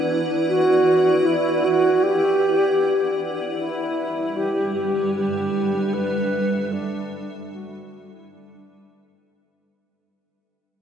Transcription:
0.00 5.05 E4 medium
0.00 9.92 B4 medium
0.00 6.09 D5 medium
0.00 6.09 F#5 medium
0.49 1.27 F#4 medium
1.26 1.66 E4 medium
1.64 2.05 F#4 medium
2.03 3.20 G4 medium
3.58 9.91 G3 medium
3.58 4.38 E4 medium
3.75 9.91 D4 medium
4.36 4.74 G4 medium
4.48 9.91 A4 medium
4.65 9.91 E5 medium
4.74 5.11 G4 medium
5.16 5.95 G4 medium
5.94 6.74 B4 loud
6.73 7.52 D4 medium
7.53 8.05 F#4 medium
8.05 8.14 F#4 medium
8.12 8.34 E4 medium
8.32 9.12 D4 medium

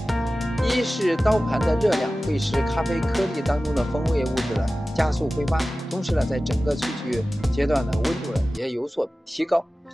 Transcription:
0.00 0.10 D#3 medium
0.00 0.11 G3 medium
0.00 0.09 A#3 medium
0.00 0.10 C4 medium
0.00 0.11 F4 loud
0.00 0.11 C#5 medium
0.00 0.10 D#5 medium
0.00 0.11 F5 medium
0.00 0.11 G5 medium
0.00 0.11 G#5 medium
0.07 0.63 A#1 loud
0.07 0.36 C#3 medium
0.07 0.37 F3 medium
0.07 0.37 A#3 medium
0.07 0.56 A#3 loud
0.07 0.37 C4 medium
0.07 0.55 A#4 loud
0.07 kick loud
0.07 closed hi-hat medium
0.27 closed hi-hat soft
0.38 1.31 C#3 medium
0.38 1.31 F3 medium
0.38 1.30 A#3 medium
0.38 1.31 C4 medium
0.38 1.32 F4 medium
0.38 closed hi-hat medium
0.58 1.59 C4 medium
0.58 1.58 C5 medium
0.58 kick medium
0.58 closed hi-hat medium
0.70 snare loud
0.70 clap medium
0.70 closed hi-hat loud
0.89 closed hi-hat soft
1.01 closed hi-hat medium
1.19 1.32 G#1 loud
1.19 kick loud
1.19 closed hi-hat soft
1.30 1.86 A#1 loud
1.30 2.43 D#3 medium
1.30 2.43 G3 medium
1.30 2.44 A#3 medium
1.30 2.44 C4 medium
1.30 2.44 D#4 loud
1.30 closed hi-hat medium
1.61 1.89 A#3 medium
1.61 1.89 A#4 medium
1.61 kick loud
1.61 closed hi-hat medium
1.81 closed hi-hat medium
1.92 2.20 G3 medium
1.92 2.20 G4 medium
1.92 snare loud
1.92 clap medium
1.92 closed hi-hat loud
2.23 2.51 G#1 medium
2.23 closed hi-hat medium
2.42 closed hi-hat medium
2.52 3.08 A#1 loud
2.52 2.81 C#3 medium
2.52 2.81 F3 medium
2.52 2.82 A#3 medium
2.52 3.00 A#3 medium
2.52 2.82 C4 medium
2.52 2.82 F4 medium
2.52 3.00 A#4 loud
2.52 kick loud
2.52 closed hi-hat medium
2.71 closed hi-hat soft
2.84 3.76 C#3 medium
2.84 3.76 F3 medium
2.84 3.76 A#3 medium
2.84 3.77 C4 medium
2.84 3.77 F4 medium
2.84 closed hi-hat medium
3.02 4.95 A#3 medium
3.02 4.94 A#4 medium
3.02 kick loud
3.02 closed hi-hat medium
3.15 snare loud
3.15 clap medium
3.15 closed hi-hat loud
3.34 closed hi-hat soft
3.46 kick medium
3.46 closed hi-hat medium
3.65 3.75 C2 medium
3.65 closed hi-hat soft
3.76 4.31 A#1 loud
3.76 4.88 D#3 medium
3.76 4.89 G3 medium
3.76 4.89 A#3 medium
3.76 4.89 C4 medium
3.76 4.90 F4 loud
3.76 snare soft
3.76 closed hi-hat medium
4.06 4.25 C#5 medium
4.06 kick loud
4.06 closed hi-hat medium
4.25 4.36 D#5 medium
4.25 closed hi-hat medium
4.36 4.69 A#1 medium
4.36 4.54 F5 medium
4.36 snare loud
4.36 clap medium
4.36 closed hi-hat loud
4.56 4.68 G5 medium
4.56 kick medium
4.68 4.95 G#1 medium
4.68 4.97 G#5 medium
4.68 closed hi-hat medium
4.87 closed hi-hat medium
4.97 5.53 A#1 loud
4.97 5.26 C#3 medium
4.97 5.26 F3 medium
4.97 5.27 A#3 medium
4.97 5.27 C4 medium
4.97 5.27 F4 medium
4.97 kick loud
4.97 closed hi-hat medium
5.16 closed hi-hat soft
5.28 6.21 C#3 medium
5.28 6.21 F3 medium
5.28 6.20 A#3 medium
5.28 6.21 C4 medium
5.28 6.22 F4 medium
5.28 closed hi-hat medium
5.48 kick medium
5.48 closed hi-hat medium
5.60 snare loud
5.60 clap medium
5.60 closed hi-hat loud
5.79 closed hi-hat soft
5.91 closed hi-hat medium
6.09 6.22 G#1 medium
6.09 kick medium
6.09 closed hi-hat soft
6.20 6.75 A#1 loud
6.20 7.33 D#3 medium
6.20 7.33 G3 medium
6.20 7.33 A#3 medium
6.20 7.34 C4 medium
6.20 7.34 D#4 loud
6.20 closed hi-hat medium
6.51 kick loud
6.51 closed hi-hat medium
6.71 closed hi-hat medium
6.83 snare loud
6.83 clap medium
6.83 closed hi-hat loud
7.13 7.40 G#1 medium
7.13 closed hi-hat medium
7.32 closed hi-hat medium
7.42 7.98 A#1 loud
7.42 7.71 C#3 medium
7.42 7.71 F3 medium
7.42 7.71 A#3 medium
7.42 7.72 C4 medium
7.42 7.72 F4 medium
7.42 kick loud
7.42 closed hi-hat medium
7.74 8.58 C#3 medium
7.74 8.58 F3 medium
7.74 8.58 A#3 medium
7.74 8.58 C4 medium
7.74 8.58 F4 medium
7.74 closed hi-hat medium
7.93 kick medium
7.93 closed hi-hat medium
8.05 snare loud
8.05 clap medium
8.05 closed hi-hat loud
8.24 closed hi-hat soft
8.36 kick medium
8.36 closed hi-hat medium
8.55 8.58 C2 medium

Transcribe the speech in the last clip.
一是刀盘的热量会使咖啡颗粒当中的风味物质呢加速挥发，同时呢，在整个萃取阶段呢，温度呢也有所提高，